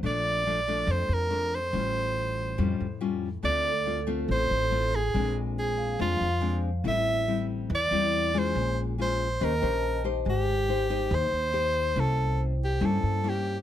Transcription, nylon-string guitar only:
\new Staff \with { instrumentName = "Nylon-string guitar" } { \time 4/4 \key bes \lydian \tempo 4 = 141 << { <f a d'>4 <f a d'>8 <f a d'>4. <f a d'>8 r8 | <g cis' eis'>2 <g cis' eis'>8 r8 <g cis' eis'>8 r8 | <a c' f'>8 r8 <a c' f'>8 <a c' f'>4. <a c' f'>8 r8 | <aes c' d'>2 <aes c' d'>8 r8 <aes c' d'>8 r8 |
<g c' e'>4 <g c' e'>4 r8 <g c' e'>4 <aes des' f'>8~ | <aes des' f'>4 <aes des' f'>8 r8 <des' g' c''>8 <des' g' c''>4 <ees' g' c''>8~ | <ees' g' c''>4 <ees' g' c''>8 <ees' g' c''>4. <ees' g' c''>4 | <bes des' e'>4. r8 <bes des' e'>4 <bes des' e'>4 | } \\ { bes,2 f,2 | a,2 a,2 | d2 a,2 | bes,2 f2 |
a,2 e2 | bes,2 ees2 | aes2 ees2 | c2 g2 | } >> }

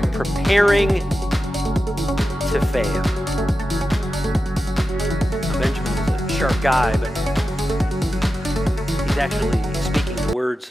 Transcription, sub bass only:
\new Staff \with { instrumentName = "Sub bass" } { \clef bass \time 4/4 \key fis \minor \tempo 4 = 139 r16 fis,,16 fis,,16 fis,,16 r16 fis,,16 fis,,16 fis,,16 r16 fis,,16 fis,,16 fis,,16 r16 fis,,16 fis,,16 fis,,16 | r16 fis,,16 fis,,16 fis,,16 r16 fis,,16 fis,,16 fis,,16 r16 fis,,16 fis,,16 fis,,16 r16 fis,,16 fis,,16 fis,,16 | r16 fis,,16 fis,,16 fis,,16 r16 fis,,16 fis,,16 fis,,16 r16 fis,,16 fis,,16 fis,,16 r16 fis,,16 fis,,16 fis,,16 | r16 fis,,16 fis,,16 fis,,16 r16 fis,,16 fis,,16 fis,,16 r16 fis,,16 fis,,16 fis,,16 r16 fis,,16 fis,,16 fis,,16 |
r16 fis,,16 fis,,16 fis,,16 r16 fis,,16 fis,,16 fis,,16 r16 fis,,16 fis,,16 fis,,16 r16 fis,,16 fis,,16 fis,,16 | r16 fis,,16 fis,,16 fis,,16 r16 fis,,16 fis,,16 fis,,16 r16 fis,,16 fis,,16 fis,,16 r16 fis,,16 fis,,16 fis,,16 | }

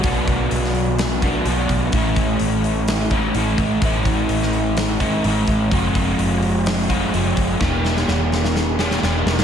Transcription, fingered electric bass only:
\new Staff \with { instrumentName = "Fingered electric bass" } { \clef bass \time 4/4 \key a \major \tempo 4 = 127 b,,4 b,,2 b,,8 b,,8 | a,,4 a,,2 a,,8 a,,8 | a,,4 a,,2 a,,8 a,,8 | fis,,4 fis,,2 fis,,8 fis,,8 |
e,,4 e,,2 e,,8 e,,8 | }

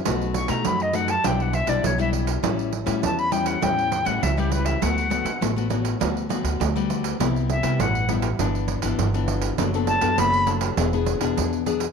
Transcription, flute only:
\new Staff \with { instrumentName = "Flute" } { \time 4/4 \key g \lydian \tempo 4 = 101 r8 cis'''16 bes''16 b''16 dis''16 fis''16 a''16 g''16 fis''16 e''16 d''16 cis''16 e''16 r8 | r4 a''16 b''16 g''16 fis''16 g''8. fis''16 e''16 g'16 b'16 e''16 | fis''4 r2. | r8 e''8 fis''8 r2 r8 |
r8 a''8 b''8 r2 r8 | }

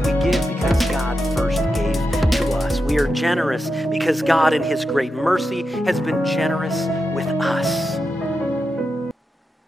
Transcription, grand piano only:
\new Staff \with { instrumentName = "Grand piano" } { \time 4/4 \key gis \minor \tempo 4 = 158 <cis' cis''>8. <dis' dis''>16 r8 <e' e''>8 <e' e''>4 <dis' dis''>8 <cis' cis''>8 | <e' e''>8. <cis' cis''>16 r8 <dis' dis''>8 <cis' cis''>4 <b b'>4 | <b b'>8. <cis' cis''>16 r8 <dis' dis''>8 <dis' dis''>4 <cis' cis''>8 <b b'>8 | <dis' dis''>8. <b b'>16 r8 <cis' cis''>8 <b b'>4 <gis gis'>8 <b b'>8 |
<cis' cis''>8. <dis' dis''>16 r8 <e' e''>8 <e' e''>4 <dis' dis''>8 <cis' cis''>8 | <e' e''>8. <cis' cis''>16 r8 <dis' dis''>8 <cis' cis''>4 <b b'>4 | }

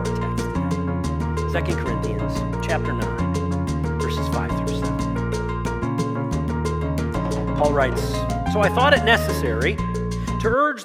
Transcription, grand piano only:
<<
  \new Staff \with { instrumentName = "Grand piano" } { \time 4/4 \key bes \minor \tempo 4 = 182 <bes, bes bes'>4 <bes, bes bes'>8 <des des' f'>4 <des des' f'>4 <bes, bes bes'>8~ | <bes, bes bes'>8 <des des' ees'>8 <bes, bes bes'>8 <des des' ees'>4 <des des' ees'>4 <bes, bes bes'>8 | <bes, bes bes'>4 <bes, bes bes'>8 <des des' f'>4 <des des' f'>4 <bes, bes bes'>8~ | <bes, bes bes'>8 <des des' ees'>8 <bes, bes bes'>8 <des des' ees'>4 <des des' ees'>4 <bes, bes bes'>8 |
<bes, bes bes'>4 <bes, bes bes'>8 <des des' f'>4 <des des' f'>4 <bes, bes bes'>8~ | <bes, bes bes'>8 <des des' ees'>8 <bes, bes bes'>8 <des des' ees'>4 <des des' ees'>4 <bes, bes bes'>8 | r8 ees''8 f''8 g''8 aes''8 ges''8 f''8 ees''8 | des''2. r4 | }
  \new Staff \with { instrumentName = "Grand piano" } { \clef bass \time 4/4 \key bes \minor r1 | r1 | r1 | r1 |
r1 | r1 | <des aes c'>1 | <f ges des'>8 r2. r8 | }
>>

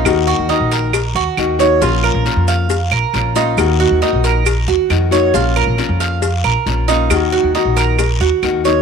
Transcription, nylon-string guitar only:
\new Staff \with { instrumentName = "Nylon-string guitar" } { \time 4/4 \key ees \dorian \tempo 4 = 136 <ees bes ees' ges'>4 <ees bes ees' ges'>4 r4 <ees bes ees' ges'>8 <bes ees' ges'>8 | <f bes des' f'>4 <f bes des' f'>4 r4 <f bes des' f'>8 <bes des' f'>8 | <ees bes ees' ges'>4 <ees bes ees' ges'>4 r4 <ees bes ees' ges'>8 <bes ees' ges'>8 | <f bes des' f'>4 <f bes des' f'>4 r4 <f bes des' f'>8 <bes des' f'>8 |
<ees bes ees' ges'>4 <ees bes ees' ges'>4 r4 <ees bes ees' ges'>8 <bes ees' ges'>8 | }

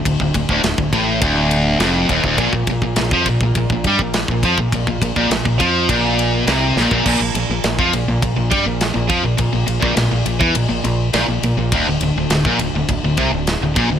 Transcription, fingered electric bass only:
\new Staff \with { instrumentName = "Fingered electric bass" } { \clef bass \time 4/4 \key bes \lydian \tempo 4 = 103 d,,16 d,,16 d,,16 d,,16 d,,16 d,,16 a,,8 d,,4 f,,8 ees,,16 d,,16 | bes,,16 bes,,16 bes,,16 bes,,16 bes,,16 f,16 bes,,16 bes,,16 bes,,16 bes,,16 g,16 bes,,8 bes,,16 f,16 bes,,16 | bes,,16 bes,,16 bes,,16 bes,,16 bes,,16 bes,,16 f,8 bes,,4 c,8 bes,,16 bes,,16 | bes,,16 bes,,16 bes,,16 bes,,16 bes,,16 f,16 bes,,16 bes,,16 bes,,16 bes,,16 g,16 bes,,8 bes,,16 f,16 bes,,16 |
bes,,16 bes,,16 bes,,16 bes,,16 bes,,16 bes,,16 bes,,16 e,16 bes,,16 bes,,16 bes,,8 bes,,16 bes,,16 bes,,16 bes,,16 | d,,16 d,,16 d,,16 d,,16 d,,16 bes,,16 d,,16 d,,16 d,,16 d,,16 c,16 d,,8 d,,16 bes,,16 d,,16 | }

